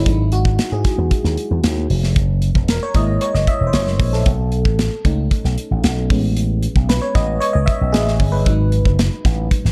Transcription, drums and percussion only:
0.06 kick, closed hi-hat
0.32 closed hi-hat
0.45 kick
0.59 snare, closed hi-hat
0.84 kick, snare, closed hi-hat
1.11 kick, closed hi-hat
1.24 snare
1.37 closed hi-hat
1.64 snare, closed hi-hat
1.90 open hi-hat
2.03 snare
2.16 kick, closed hi-hat
2.42 closed hi-hat
2.55 kick
2.68 snare, closed hi-hat
2.94 kick, closed hi-hat
3.21 closed hi-hat
3.34 snare
3.47 kick, closed hi-hat
3.73 snare, closed hi-hat
3.87 snare
4.00 kick, open hi-hat
4.13 snare
4.26 kick, closed hi-hat
4.52 closed hi-hat
4.65 kick
4.79 snare, closed hi-hat
5.05 kick, closed hi-hat
5.31 kick, closed hi-hat
5.44 snare
5.58 closed hi-hat
5.84 snare, closed hi-hat
6.10 kick, open hi-hat
6.37 closed hi-hat
6.63 closed hi-hat
6.76 kick
6.89 snare, closed hi-hat
7.15 kick, snare, closed hi-hat
7.42 closed hi-hat
7.68 kick, closed hi-hat
7.94 snare, closed hi-hat
8.08 snare
8.20 kick, open hi-hat
8.46 kick, closed hi-hat
8.72 closed hi-hat
8.85 kick
8.99 snare, closed hi-hat
9.25 kick, snare, closed hi-hat
9.51 kick, closed hi-hat
9.65 snare

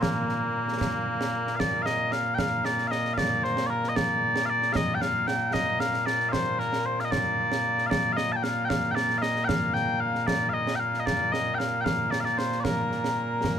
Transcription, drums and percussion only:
0.03 concert bass drum, snare
0.29 snare
0.68 snare
0.81 concert bass drum, snare
1.21 snare
1.47 snare
1.60 concert bass drum, snare
1.86 snare
2.12 snare
2.39 concert bass drum, snare
2.65 snare
2.78 snare
2.92 snare
3.05 snare
3.18 concert bass drum, snare
3.44 snare
3.57 snare
3.84 snare
3.96 concert bass drum, snare
4.36 snare
4.62 snare
4.75 concert bass drum, snare
5.02 snare
5.28 snare
5.54 concert bass drum, snare
5.80 snare
5.94 snare
6.07 snare
6.20 snare
6.33 concert bass drum, snare
6.60 snare
6.73 snare
6.99 snare
7.12 concert bass drum, snare
7.52 snare
7.78 snare
7.91 concert bass drum, snare
8.18 snare
8.44 snare
8.70 concert bass drum, snare
8.97 snare
9.10 snare
9.23 snare
9.36 snare
9.49 concert bass drum, snare
9.76 snare
10.15 snare
10.28 concert bass drum, snare
10.67 snare
10.94 snare
11.07 concert bass drum, snare
11.34 snare
11.60 snare
11.86 concert bass drum, snare
12.12 snare
12.26 snare
12.39 snare
12.52 snare
12.65 concert bass drum, snare
12.92 snare
13.04 snare
13.44 concert bass drum, snare

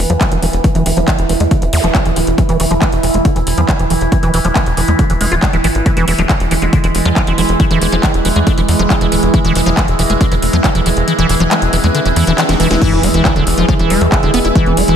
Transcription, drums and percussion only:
0.10 closed hi-hat
0.21 kick, clap, closed hi-hat
0.32 closed hi-hat
0.42 open hi-hat
0.53 closed hi-hat
0.64 kick, closed hi-hat
0.75 closed hi-hat
0.86 open hi-hat
0.97 closed hi-hat
1.08 kick, clap, closed hi-hat
1.19 closed hi-hat
1.29 open hi-hat
1.40 closed hi-hat
1.51 kick, closed hi-hat
1.62 closed hi-hat
1.73 open hi-hat
1.84 closed hi-hat
1.95 kick, clap, closed hi-hat
2.06 closed hi-hat
2.16 open hi-hat
2.27 closed hi-hat
2.38 kick, closed hi-hat
2.49 closed hi-hat
2.60 open hi-hat
2.71 closed hi-hat
2.82 kick, clap, closed hi-hat
2.92 closed hi-hat
3.03 open hi-hat
3.14 closed hi-hat
3.25 kick, closed hi-hat
3.36 closed hi-hat
3.47 open hi-hat
3.58 closed hi-hat
3.69 kick, clap, closed hi-hat
3.79 closed hi-hat
3.90 open hi-hat
4.01 closed hi-hat
4.12 kick, closed hi-hat
4.23 closed hi-hat
4.34 open hi-hat
4.45 closed hi-hat
4.55 kick, clap, closed hi-hat
4.66 closed hi-hat
4.77 open hi-hat
4.88 closed hi-hat
4.99 kick, closed hi-hat
5.10 closed hi-hat
5.21 open hi-hat
5.32 closed hi-hat
5.42 kick, clap, closed hi-hat
5.53 closed hi-hat
5.64 open hi-hat
5.75 closed hi-hat
5.86 kick, closed hi-hat
5.97 closed hi-hat
6.08 open hi-hat
6.19 closed hi-hat
6.29 kick, clap, closed hi-hat
6.40 closed hi-hat
6.51 open hi-hat
6.62 closed hi-hat
6.73 kick, closed hi-hat
6.84 closed hi-hat
6.95 open hi-hat
7.05 closed hi-hat
7.16 kick, clap, closed hi-hat
7.27 closed hi-hat
7.38 open hi-hat
7.49 closed hi-hat
7.60 kick, closed hi-hat
7.71 closed hi-hat
7.82 open hi-hat
7.92 closed hi-hat
8.03 kick, clap, closed hi-hat
8.14 closed hi-hat
8.25 open hi-hat
8.36 closed hi-hat
8.47 kick, closed hi-hat
8.58 closed hi-hat
8.69 open hi-hat
8.79 closed hi-hat
8.90 kick, clap, closed hi-hat
9.01 closed hi-hat
9.12 open hi-hat
9.23 closed hi-hat
9.34 kick, closed hi-hat
9.45 closed hi-hat
9.55 open hi-hat
9.66 closed hi-hat
9.77 kick, clap, closed hi-hat
9.88 closed hi-hat
9.99 open hi-hat
10.10 closed hi-hat
10.21 kick, closed hi-hat
10.32 closed hi-hat
10.42 open hi-hat
10.53 closed hi-hat
10.64 kick, clap, closed hi-hat
10.75 closed hi-hat
10.86 open hi-hat
10.97 closed hi-hat
11.08 closed hi-hat
11.19 closed hi-hat
11.29 open hi-hat
11.40 closed hi-hat
11.51 clap, closed hi-hat
11.62 closed hi-hat
11.73 open hi-hat
11.84 closed hi-hat
11.95 closed hi-hat
12.06 closed hi-hat
12.16 open hi-hat
12.27 closed hi-hat
12.38 snare, clap, closed hi-hat
12.49 snare, closed hi-hat
12.60 open hi-hat
12.71 snare, closed hi-hat
12.82 kick, closed hi-hat, crash
12.93 closed hi-hat
13.03 open hi-hat
13.14 closed hi-hat
13.25 kick, clap, closed hi-hat
13.36 closed hi-hat
13.47 open hi-hat
13.58 closed hi-hat
13.69 kick, closed hi-hat
13.79 closed hi-hat
13.90 open hi-hat
14.01 closed hi-hat
14.12 kick, clap, closed hi-hat
14.23 closed hi-hat
14.34 open hi-hat
14.45 closed hi-hat
14.55 kick, closed hi-hat
14.66 closed hi-hat
14.77 open hi-hat
14.88 closed hi-hat

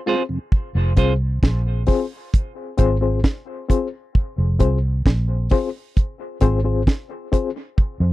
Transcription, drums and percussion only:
0.52 kick
0.97 kick, closed hi-hat
1.43 kick, snare
1.86 kick, open hi-hat
2.34 kick, hi-hat pedal
2.78 kick, closed hi-hat
3.24 kick, snare
3.70 kick, closed hi-hat
4.15 kick
4.60 kick, closed hi-hat
5.06 kick, snare
5.50 kick, open hi-hat
5.97 kick, hi-hat pedal
6.41 kick, closed hi-hat
6.87 kick, snare
7.33 kick, closed hi-hat
7.78 kick

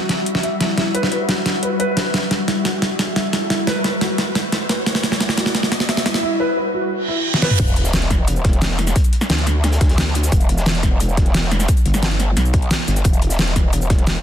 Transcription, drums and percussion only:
0.09 snare, closed hi-hat
0.26 closed hi-hat
0.35 snare
0.43 closed hi-hat
0.61 snare, closed hi-hat
0.78 snare, closed hi-hat
0.95 closed hi-hat
1.03 snare
1.12 closed hi-hat
1.29 snare, closed hi-hat
1.46 snare, closed hi-hat
1.63 closed hi-hat
1.80 closed hi-hat
1.97 snare, closed hi-hat
2.14 snare, closed hi-hat
2.31 snare, closed hi-hat
2.48 snare, closed hi-hat
2.65 snare, closed hi-hat
2.82 snare, closed hi-hat
2.99 snare, closed hi-hat
3.16 snare, closed hi-hat
3.33 snare, closed hi-hat
3.50 snare, closed hi-hat
3.67 snare, closed hi-hat
3.84 snare, closed hi-hat
4.01 snare, closed hi-hat
4.18 snare, closed hi-hat
4.35 snare, closed hi-hat
4.52 snare, closed hi-hat
4.69 snare, closed hi-hat
4.86 snare, closed hi-hat
4.95 snare
5.03 snare, closed hi-hat
5.12 snare
5.21 snare, closed hi-hat
5.29 snare
5.38 snare, closed hi-hat
5.46 snare
5.55 snare, closed hi-hat
5.63 snare
5.72 snare, closed hi-hat
5.80 snare
5.89 snare, closed hi-hat
5.97 snare
6.06 snare, closed hi-hat
6.14 snare
7.34 snare
7.42 snare
7.51 mid tom
7.59 kick, closed hi-hat, crash, shaker
7.68 closed hi-hat, shaker
7.76 closed hi-hat
7.85 snare, shaker
7.93 snare, closed hi-hat, shaker
8.02 snare, closed hi-hat
8.10 kick, snare, closed hi-hat, shaker
8.28 closed hi-hat, shaker
8.36 shaker
8.45 kick, snare, closed hi-hat
8.53 closed hi-hat
8.62 snare, closed hi-hat, shaker
8.70 snare
8.79 snare, closed hi-hat, shaker
8.87 snare, closed hi-hat, shaker
8.96 kick, closed hi-hat, shaker
9.04 closed hi-hat, shaker
9.13 closed hi-hat
9.21 snare, shaker
9.30 snare, closed hi-hat, shaker
9.38 snare, closed hi-hat
9.46 snare, closed hi-hat, shaker
9.64 snare, closed hi-hat, shaker
9.72 snare, closed hi-hat, shaker
9.81 kick, snare, closed hi-hat
9.89 snare, closed hi-hat
9.98 snare, closed hi-hat, shaker
10.07 closed hi-hat
10.15 snare, closed hi-hat, shaker
10.23 snare, closed hi-hat, shaker
10.32 kick, closed hi-hat, shaker
10.41 closed hi-hat, shaker
10.49 closed hi-hat
10.58 snare, shaker
10.66 snare, closed hi-hat, shaker
10.75 snare, closed hi-hat
10.82 kick, snare, closed hi-hat, shaker
11.00 closed hi-hat, shaker
11.09 shaker
11.17 kick, snare, closed hi-hat
11.26 closed hi-hat
11.34 snare, closed hi-hat, shaker
11.43 snare
11.51 snare, closed hi-hat, shaker
11.59 snare, closed hi-hat, shaker
11.68 kick, closed hi-hat, shaker
11.77 closed hi-hat, shaker
11.86 closed hi-hat
11.94 snare, shaker
12.03 snare, closed hi-hat, shaker
12.11 snare, closed hi-hat
12.19 snare, closed hi-hat, shaker
12.37 snare, closed hi-hat, shaker
12.45 shaker
12.53 kick, closed hi-hat
12.62 closed hi-hat
12.71 snare, closed hi-hat, shaker
12.79 closed hi-hat
12.88 snare, closed hi-hat, shaker
12.96 snare, closed hi-hat, shaker
13.04 kick, closed hi-hat, shaker
13.13 closed hi-hat, shaker
13.22 closed hi-hat
13.30 snare, shaker
13.39 snare, closed hi-hat, shaker
13.47 snare, closed hi-hat
13.56 kick, snare, closed hi-hat, shaker
13.73 closed hi-hat, shaker
13.81 shaker
13.90 kick, snare, closed hi-hat
13.99 closed hi-hat
14.07 snare, closed hi-hat, shaker
14.16 snare

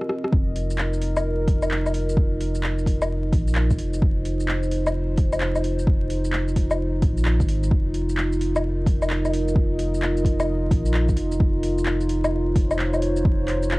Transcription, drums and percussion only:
0.01 cross-stick
0.09 cross-stick
0.24 cross-stick
0.32 kick
0.56 open hi-hat
0.70 shaker
0.78 clap
0.93 shaker
1.02 open hi-hat
1.17 low woodblock, shaker
1.48 kick, open hi-hat
1.62 low woodblock, shaker
1.71 clap
1.86 low woodblock, shaker
1.94 open hi-hat
2.09 shaker
2.17 kick
2.41 open hi-hat
2.55 shaker
2.63 clap
2.79 shaker
2.86 kick, open hi-hat
3.02 low woodblock, shaker
3.33 kick, open hi-hat
3.48 shaker
3.55 clap
3.70 kick, shaker
3.78 open hi-hat
3.93 shaker
4.02 kick
4.25 open hi-hat
4.40 shaker
4.48 clap
4.63 shaker
4.71 open hi-hat
4.87 low woodblock, shaker
5.17 kick, open hi-hat
5.33 low woodblock, shaker
5.40 clap
5.55 low woodblock, shaker
5.64 open hi-hat
5.79 shaker
5.87 kick
6.10 open hi-hat
6.25 shaker
6.33 clap
6.48 shaker
6.56 kick, open hi-hat
6.71 low woodblock, shaker
7.02 kick, open hi-hat
7.17 shaker
7.25 clap
7.40 kick, shaker
7.48 open hi-hat
7.63 shaker
7.71 kick
7.94 open hi-hat
8.09 shaker
8.17 clap
8.32 shaker
8.41 open hi-hat
8.56 low woodblock, shaker
8.86 kick, open hi-hat
9.02 low woodblock, shaker
9.10 clap
9.25 low woodblock, shaker
9.33 open hi-hat
9.48 shaker
9.56 kick
9.79 open hi-hat
9.94 shaker
10.02 clap
10.17 shaker
10.25 kick, open hi-hat
10.40 low woodblock, shaker
10.71 kick, open hi-hat
10.86 shaker
10.94 clap
11.09 kick, shaker
11.17 open hi-hat
11.32 shaker
11.40 kick
11.63 open hi-hat
11.78 shaker
11.86 clap
12.01 shaker
12.09 open hi-hat
12.24 low woodblock, shaker
12.56 kick, open hi-hat
12.71 low woodblock, shaker
12.79 clap
12.94 low woodblock, shaker
13.02 open hi-hat
13.16 shaker
13.25 kick
13.48 clap, open hi-hat
13.63 shaker
13.71 clap

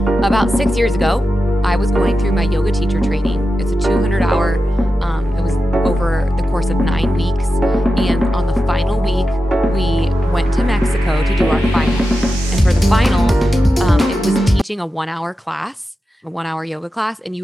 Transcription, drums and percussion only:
0.19 snare
0.30 snare, closed hi-hat, tambourine
0.42 snare, closed hi-hat
0.53 snare, closed hi-hat, tambourine
0.66 snare, closed hi-hat, tambourine
0.77 closed hi-hat, tambourine
0.90 tambourine
1.01 snare, closed hi-hat, tambourine
1.13 tambourine
1.24 closed hi-hat, tambourine
1.37 closed hi-hat, tambourine
1.48 closed hi-hat, tambourine
1.60 tambourine
1.72 closed hi-hat, tambourine
1.84 tambourine
1.95 tambourine
2.07 snare
2.18 closed hi-hat, tambourine
2.31 tambourine
2.42 closed hi-hat, tambourine
2.55 tambourine
2.66 closed hi-hat, tambourine
2.78 tambourine
2.89 closed hi-hat, tambourine
3.02 snare, tambourine
3.13 closed hi-hat, tambourine
3.25 snare, tambourine
3.36 closed hi-hat, tambourine
3.49 tambourine
3.60 closed hi-hat, tambourine
3.73 tambourine
3.84 closed hi-hat, tambourine
3.96 snare, tambourine
4.07 closed hi-hat, tambourine
4.20 snare, tambourine
4.31 closed hi-hat, tambourine
4.44 tambourine
4.55 closed hi-hat, tambourine
4.67 tambourine
4.78 snare, closed hi-hat, tambourine
4.91 tambourine
5.02 closed hi-hat, tambourine
5.14 closed hi-hat, tambourine
5.26 closed hi-hat, tambourine
5.38 tambourine
5.49 closed hi-hat, tambourine
5.62 tambourine
5.73 closed hi-hat, tambourine
5.85 snare, tambourine
5.97 closed hi-hat, tambourine
6.09 tambourine
6.20 closed hi-hat, tambourine
6.32 tambourine
6.44 closed hi-hat, tambourine
6.56 tambourine
6.67 closed hi-hat, tambourine
6.80 snare, tambourine
6.91 closed hi-hat, tambourine
7.03 snare, tambourine
7.15 closed hi-hat, tambourine
7.27 tambourine
7.38 closed hi-hat, tambourine
7.51 tambourine
7.62 closed hi-hat, tambourine
7.74 snare, tambourine
7.86 snare, closed hi-hat, tambourine
7.98 snare, closed hi-hat, tambourine
8.09 snare, closed hi-hat, tambourine
8.21 snare, closed hi-hat, tambourine
8.33 closed hi-hat, tambourine
8.45 tambourine
8.56 snare, closed hi-hat, tambourine
8.69 tambourine
8.80 closed hi-hat, tambourine
8.93 closed hi-hat, tambourine
9.04 closed hi-hat, tambourine
9.16 tambourine
9.27 closed hi-hat, tambourine
9.40 tambourine
9.51 closed hi-hat, tambourine
9.64 snare, tambourine
9.75 closed hi-hat, tambourine
9.87 tambourine
9.99 closed hi-hat, tambourine
10.11 tambourine
10.22 closed hi-hat, tambourine
10.34 tambourine
10.46 closed hi-hat, tambourine
10.58 snare, tambourine
10.69 closed hi-hat, tambourine
10.81 snare, tambourine
10.92 closed hi-hat, tambourine
11.05 tambourine
11.16 closed hi-hat, tambourine
11.29 tambourine
11.40 snare, closed hi-hat, tambourine
11.52 snare, closed hi-hat
11.64 snare, closed hi-hat, tambourine
11.76 snare, closed hi-hat
11.87 snare, closed hi-hat
12.00 snare, closed hi-hat
12.11 snare, closed hi-hat
12.23 snare, closed hi-hat
12.35 closed hi-hat, tambourine
12.47 tambourine
12.58 kick, closed hi-hat, tambourine
12.70 closed hi-hat, tambourine
12.82 closed hi-hat, open hi-hat, tambourine
12.94 tambourine
13.06 snare, clap, closed hi-hat, tambourine
13.18 tambourine
13.29 kick, closed hi-hat, open hi-hat, tambourine
13.41 snare, tambourine
13.53 closed hi-hat, tambourine
13.65 kick, tambourine
13.76 closed hi-hat, open hi-hat, tambourine
13.88 kick, tambourine
14.00 snare, clap, closed hi-hat, tambourine
14.12 tambourine
14.23 closed hi-hat, open hi-hat, tambourine
14.36 snare, tambourine
14.47 kick, closed hi-hat, tambourine

